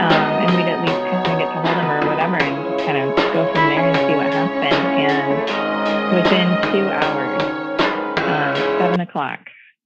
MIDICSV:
0, 0, Header, 1, 7, 480
1, 0, Start_track
1, 0, Key_signature, 4, "minor"
1, 0, Tempo, 769231
1, 1499, Time_signature, 4, 2, 24, 8
1, 5590, End_track
2, 0, Start_track
2, 0, Title_t, "Violin section"
2, 0, Program_c, 0, 48
2, 55, Note_on_c, 0, 75, 115
2, 535, Note_on_c, 0, 73, 109
2, 538, Note_off_c, 0, 75, 0
2, 992, Note_off_c, 0, 73, 0
2, 1018, Note_on_c, 0, 71, 94
2, 1498, Note_on_c, 0, 73, 117
2, 1499, Note_off_c, 0, 71, 0
2, 3394, Note_off_c, 0, 73, 0
2, 3419, Note_on_c, 0, 75, 115
2, 4379, Note_off_c, 0, 75, 0
2, 4381, Note_on_c, 0, 73, 109
2, 4860, Note_off_c, 0, 73, 0
2, 4861, Note_on_c, 0, 71, 89
2, 5100, Note_off_c, 0, 71, 0
2, 5102, Note_on_c, 0, 73, 109
2, 5590, Note_off_c, 0, 73, 0
2, 5590, End_track
3, 0, Start_track
3, 0, Title_t, "Steel-string acoustic guitar"
3, 0, Program_c, 1, 25
3, 55, Note_on_c, 1, 54, 48
3, 64, Note_on_c, 1, 63, 63
3, 68, Note_on_c, 1, 66, 63
3, 288, Note_off_c, 1, 66, 0
3, 294, Note_off_c, 1, 63, 0
3, 296, Note_on_c, 1, 66, 59
3, 297, Note_off_c, 1, 54, 0
3, 301, Note_on_c, 1, 63, 59
3, 1016, Note_on_c, 1, 54, 60
3, 1018, Note_off_c, 1, 63, 0
3, 1018, Note_off_c, 1, 66, 0
3, 1020, Note_on_c, 1, 57, 57
3, 1025, Note_on_c, 1, 63, 55
3, 1028, Note_on_c, 1, 66, 65
3, 1248, Note_off_c, 1, 66, 0
3, 1255, Note_off_c, 1, 63, 0
3, 1256, Note_on_c, 1, 66, 61
3, 1258, Note_off_c, 1, 54, 0
3, 1260, Note_off_c, 1, 57, 0
3, 1262, Note_on_c, 1, 63, 57
3, 1269, Note_on_c, 1, 57, 49
3, 1496, Note_on_c, 1, 49, 77
3, 1498, Note_off_c, 1, 66, 0
3, 1499, Note_off_c, 1, 57, 0
3, 1499, Note_on_c, 1, 52, 86
3, 1501, Note_off_c, 1, 63, 0
3, 1502, Note_on_c, 1, 61, 95
3, 1503, Note_on_c, 1, 64, 77
3, 1505, Note_on_c, 1, 68, 96
3, 1967, Note_off_c, 1, 52, 0
3, 1975, Note_on_c, 1, 52, 61
3, 1976, Note_off_c, 1, 64, 0
3, 1977, Note_off_c, 1, 61, 0
3, 1978, Note_off_c, 1, 49, 0
3, 1980, Note_on_c, 1, 61, 69
3, 1984, Note_on_c, 1, 64, 66
3, 1985, Note_off_c, 1, 68, 0
3, 1987, Note_on_c, 1, 68, 62
3, 2209, Note_off_c, 1, 68, 0
3, 2216, Note_off_c, 1, 64, 0
3, 2216, Note_on_c, 1, 68, 50
3, 2217, Note_off_c, 1, 52, 0
3, 2220, Note_off_c, 1, 61, 0
3, 2230, Note_on_c, 1, 61, 43
3, 2936, Note_on_c, 1, 52, 46
3, 2939, Note_off_c, 1, 61, 0
3, 2941, Note_on_c, 1, 61, 59
3, 2945, Note_off_c, 1, 68, 0
3, 2946, Note_on_c, 1, 64, 56
3, 2948, Note_on_c, 1, 68, 54
3, 3168, Note_off_c, 1, 68, 0
3, 3175, Note_on_c, 1, 68, 56
3, 3176, Note_off_c, 1, 64, 0
3, 3178, Note_off_c, 1, 52, 0
3, 3180, Note_off_c, 1, 61, 0
3, 3183, Note_on_c, 1, 64, 51
3, 3188, Note_on_c, 1, 61, 43
3, 3414, Note_off_c, 1, 61, 0
3, 3415, Note_on_c, 1, 44, 81
3, 3416, Note_off_c, 1, 68, 0
3, 3416, Note_on_c, 1, 49, 81
3, 3418, Note_on_c, 1, 56, 84
3, 3419, Note_off_c, 1, 64, 0
3, 3421, Note_on_c, 1, 61, 84
3, 3422, Note_on_c, 1, 63, 90
3, 3423, Note_on_c, 1, 68, 83
3, 3892, Note_off_c, 1, 56, 0
3, 3894, Note_off_c, 1, 63, 0
3, 3894, Note_on_c, 1, 56, 64
3, 3897, Note_off_c, 1, 44, 0
3, 3897, Note_off_c, 1, 61, 0
3, 3898, Note_off_c, 1, 49, 0
3, 3899, Note_on_c, 1, 61, 60
3, 3902, Note_on_c, 1, 63, 60
3, 3903, Note_off_c, 1, 68, 0
3, 3905, Note_on_c, 1, 68, 57
3, 4127, Note_off_c, 1, 68, 0
3, 4133, Note_off_c, 1, 63, 0
3, 4134, Note_on_c, 1, 68, 64
3, 4136, Note_off_c, 1, 61, 0
3, 4137, Note_off_c, 1, 56, 0
3, 4140, Note_on_c, 1, 63, 58
3, 4143, Note_on_c, 1, 61, 46
3, 4147, Note_on_c, 1, 56, 47
3, 4853, Note_off_c, 1, 56, 0
3, 4856, Note_off_c, 1, 63, 0
3, 4856, Note_on_c, 1, 56, 63
3, 4857, Note_off_c, 1, 61, 0
3, 4860, Note_on_c, 1, 61, 55
3, 4864, Note_on_c, 1, 63, 68
3, 4865, Note_off_c, 1, 68, 0
3, 4867, Note_on_c, 1, 68, 65
3, 5088, Note_off_c, 1, 68, 0
3, 5096, Note_on_c, 1, 68, 67
3, 5098, Note_off_c, 1, 56, 0
3, 5100, Note_off_c, 1, 61, 0
3, 5100, Note_off_c, 1, 63, 0
3, 5102, Note_on_c, 1, 64, 59
3, 5107, Note_on_c, 1, 61, 54
3, 5332, Note_off_c, 1, 61, 0
3, 5333, Note_off_c, 1, 64, 0
3, 5335, Note_on_c, 1, 49, 91
3, 5336, Note_off_c, 1, 68, 0
3, 5336, Note_on_c, 1, 52, 94
3, 5340, Note_on_c, 1, 61, 83
3, 5340, Note_on_c, 1, 64, 94
3, 5343, Note_on_c, 1, 68, 86
3, 5590, Note_off_c, 1, 49, 0
3, 5590, Note_off_c, 1, 52, 0
3, 5590, Note_off_c, 1, 61, 0
3, 5590, Note_off_c, 1, 64, 0
3, 5590, Note_off_c, 1, 68, 0
3, 5590, End_track
4, 0, Start_track
4, 0, Title_t, "Cello"
4, 0, Program_c, 2, 42
4, 0, Note_on_c, 2, 56, 81
4, 544, Note_off_c, 2, 56, 0
4, 2225, Note_on_c, 2, 64, 98
4, 2347, Note_on_c, 2, 61, 87
4, 2356, Note_off_c, 2, 64, 0
4, 2821, Note_off_c, 2, 61, 0
4, 2825, Note_on_c, 2, 61, 87
4, 3307, Note_on_c, 2, 57, 86
4, 3317, Note_off_c, 2, 61, 0
4, 3430, Note_on_c, 2, 56, 86
4, 3439, Note_off_c, 2, 57, 0
4, 4385, Note_off_c, 2, 56, 0
4, 5590, End_track
5, 0, Start_track
5, 0, Title_t, "Harmonium"
5, 0, Program_c, 3, 20
5, 0, Note_on_c, 3, 47, 76
5, 0, Note_on_c, 3, 59, 70
5, 0, Note_on_c, 3, 63, 90
5, 1481, Note_off_c, 3, 47, 0
5, 1481, Note_off_c, 3, 59, 0
5, 1481, Note_off_c, 3, 63, 0
5, 1499, Note_on_c, 3, 56, 65
5, 1502, Note_on_c, 3, 49, 74
5, 1502, Note_on_c, 3, 64, 85
5, 3400, Note_off_c, 3, 56, 0
5, 3401, Note_off_c, 3, 64, 0
5, 3402, Note_off_c, 3, 49, 0
5, 3423, Note_on_c, 3, 44, 76
5, 3423, Note_on_c, 3, 61, 88
5, 3425, Note_on_c, 3, 51, 74
5, 5084, Note_off_c, 3, 44, 0
5, 5084, Note_off_c, 3, 61, 0
5, 5085, Note_off_c, 3, 51, 0
5, 5097, Note_on_c, 3, 56, 75
5, 5099, Note_on_c, 3, 49, 76
5, 5099, Note_on_c, 3, 64, 92
5, 5590, Note_off_c, 3, 49, 0
5, 5590, Note_off_c, 3, 56, 0
5, 5590, Note_off_c, 3, 64, 0
5, 5590, End_track
6, 0, Start_track
6, 0, Title_t, "Grand piano"
6, 0, Program_c, 4, 0
6, 0, Control_c, 4, 64, 127
6, 0, Note_on_c, 4, 35, 62
6, 0, Note_on_c, 4, 47, 70
6, 0, Note_on_c, 4, 54, 46
6, 58, Note_off_c, 4, 47, 0
6, 58, Note_on_c, 4, 47, 53
6, 289, Note_off_c, 4, 54, 0
6, 299, Note_on_c, 4, 54, 53
6, 534, Note_off_c, 4, 47, 0
6, 543, Note_on_c, 4, 47, 55
6, 771, Note_off_c, 4, 54, 0
6, 781, Note_on_c, 4, 54, 56
6, 1012, Note_off_c, 4, 47, 0
6, 1022, Note_on_c, 4, 47, 56
6, 1253, Note_off_c, 4, 54, 0
6, 1262, Note_on_c, 4, 54, 48
6, 1473, Note_off_c, 4, 35, 0
6, 1486, Note_off_c, 4, 47, 0
6, 1494, Note_off_c, 4, 54, 0
6, 1502, Note_on_c, 4, 37, 65
6, 1502, Note_on_c, 4, 49, 63
6, 1507, Control_c, 4, 64, 0
6, 1606, Control_c, 4, 64, 127
6, 1744, Note_on_c, 4, 56, 50
6, 1973, Note_off_c, 4, 49, 0
6, 1983, Note_on_c, 4, 49, 55
6, 2213, Note_off_c, 4, 56, 0
6, 2222, Note_on_c, 4, 56, 54
6, 2454, Note_off_c, 4, 49, 0
6, 2463, Note_on_c, 4, 49, 57
6, 2694, Note_off_c, 4, 56, 0
6, 2703, Note_on_c, 4, 56, 50
6, 2932, Note_off_c, 4, 49, 0
6, 2941, Note_on_c, 4, 49, 54
6, 3171, Note_off_c, 4, 56, 0
6, 3181, Note_on_c, 4, 56, 54
6, 3396, Note_off_c, 4, 37, 0
6, 3406, Note_off_c, 4, 49, 0
6, 3413, Note_off_c, 4, 56, 0
6, 3418, Note_on_c, 4, 44, 71
6, 3419, Note_on_c, 4, 32, 67
6, 3428, Control_c, 4, 64, 0
6, 3538, Control_c, 4, 64, 127
6, 3656, Note_on_c, 4, 51, 49
6, 3890, Note_off_c, 4, 44, 0
6, 3899, Note_on_c, 4, 44, 61
6, 4131, Note_off_c, 4, 51, 0
6, 4140, Note_on_c, 4, 51, 55
6, 4369, Note_off_c, 4, 44, 0
6, 4378, Note_on_c, 4, 44, 61
6, 4609, Note_off_c, 4, 51, 0
6, 4619, Note_on_c, 4, 51, 51
6, 4849, Note_off_c, 4, 44, 0
6, 4859, Note_on_c, 4, 44, 59
6, 5074, Note_off_c, 4, 32, 0
6, 5085, Note_off_c, 4, 51, 0
6, 5092, Note_off_c, 4, 44, 0
6, 5098, Note_on_c, 4, 37, 63
6, 5109, Control_c, 4, 64, 0
6, 5223, Control_c, 4, 64, 127
6, 5336, Note_on_c, 4, 44, 54
6, 5590, Note_off_c, 4, 37, 0
6, 5590, Note_off_c, 4, 44, 0
6, 5590, End_track
7, 0, Start_track
7, 0, Title_t, "Drums"
7, 60, Note_on_c, 9, 42, 74
7, 63, Note_on_c, 9, 38, 97
7, 122, Note_off_c, 9, 42, 0
7, 126, Note_off_c, 9, 38, 0
7, 301, Note_on_c, 9, 36, 68
7, 301, Note_on_c, 9, 42, 64
7, 363, Note_off_c, 9, 36, 0
7, 363, Note_off_c, 9, 42, 0
7, 543, Note_on_c, 9, 36, 79
7, 543, Note_on_c, 9, 42, 85
7, 605, Note_off_c, 9, 36, 0
7, 605, Note_off_c, 9, 42, 0
7, 778, Note_on_c, 9, 42, 61
7, 779, Note_on_c, 9, 36, 93
7, 840, Note_off_c, 9, 42, 0
7, 841, Note_off_c, 9, 36, 0
7, 1025, Note_on_c, 9, 38, 54
7, 1087, Note_off_c, 9, 38, 0
7, 1139, Note_on_c, 9, 48, 55
7, 1201, Note_off_c, 9, 48, 0
7, 1258, Note_on_c, 9, 45, 81
7, 1321, Note_off_c, 9, 45, 0
7, 1376, Note_on_c, 9, 43, 81
7, 1439, Note_off_c, 9, 43, 0
7, 1494, Note_on_c, 9, 42, 91
7, 1498, Note_on_c, 9, 36, 100
7, 1556, Note_off_c, 9, 42, 0
7, 1561, Note_off_c, 9, 36, 0
7, 1735, Note_on_c, 9, 42, 64
7, 1798, Note_off_c, 9, 42, 0
7, 1977, Note_on_c, 9, 42, 72
7, 1981, Note_on_c, 9, 38, 108
7, 2039, Note_off_c, 9, 42, 0
7, 2043, Note_off_c, 9, 38, 0
7, 2214, Note_on_c, 9, 42, 68
7, 2219, Note_on_c, 9, 36, 73
7, 2277, Note_off_c, 9, 42, 0
7, 2281, Note_off_c, 9, 36, 0
7, 2458, Note_on_c, 9, 42, 93
7, 2461, Note_on_c, 9, 36, 75
7, 2520, Note_off_c, 9, 42, 0
7, 2523, Note_off_c, 9, 36, 0
7, 2692, Note_on_c, 9, 42, 64
7, 2755, Note_off_c, 9, 42, 0
7, 2935, Note_on_c, 9, 42, 77
7, 2940, Note_on_c, 9, 38, 93
7, 2998, Note_off_c, 9, 42, 0
7, 3002, Note_off_c, 9, 38, 0
7, 3173, Note_on_c, 9, 42, 67
7, 3235, Note_off_c, 9, 42, 0
7, 3413, Note_on_c, 9, 42, 81
7, 3476, Note_off_c, 9, 42, 0
7, 3652, Note_on_c, 9, 42, 68
7, 3715, Note_off_c, 9, 42, 0
7, 3897, Note_on_c, 9, 42, 78
7, 3901, Note_on_c, 9, 38, 106
7, 3960, Note_off_c, 9, 42, 0
7, 3963, Note_off_c, 9, 38, 0
7, 4136, Note_on_c, 9, 42, 68
7, 4138, Note_on_c, 9, 36, 80
7, 4199, Note_off_c, 9, 42, 0
7, 4200, Note_off_c, 9, 36, 0
7, 4378, Note_on_c, 9, 42, 90
7, 4379, Note_on_c, 9, 36, 81
7, 4441, Note_off_c, 9, 42, 0
7, 4442, Note_off_c, 9, 36, 0
7, 4614, Note_on_c, 9, 42, 64
7, 4616, Note_on_c, 9, 36, 86
7, 4676, Note_off_c, 9, 42, 0
7, 4678, Note_off_c, 9, 36, 0
7, 4857, Note_on_c, 9, 42, 74
7, 4861, Note_on_c, 9, 38, 103
7, 4919, Note_off_c, 9, 42, 0
7, 4924, Note_off_c, 9, 38, 0
7, 5097, Note_on_c, 9, 36, 102
7, 5097, Note_on_c, 9, 49, 68
7, 5160, Note_off_c, 9, 36, 0
7, 5160, Note_off_c, 9, 49, 0
7, 5335, Note_on_c, 9, 42, 91
7, 5397, Note_off_c, 9, 42, 0
7, 5590, End_track
0, 0, End_of_file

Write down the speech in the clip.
um, and we'd at least kind of get to hold him or whatever and just kind of go from there and see what happened and within two hours um, seven o'clock